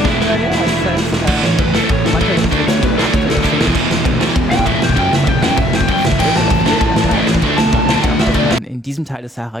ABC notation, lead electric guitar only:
X:1
M:4/4
L:1/8
Q:1/4=195
K:Edor
V:1 name="Lead electric guitar"
[Ee]6 z2 | [K:A] z c B A c A2 z | z c B A c A2 z | z4 z =g e g |
=g e g g e g g e | =g a6 z | z a3 f e d e |]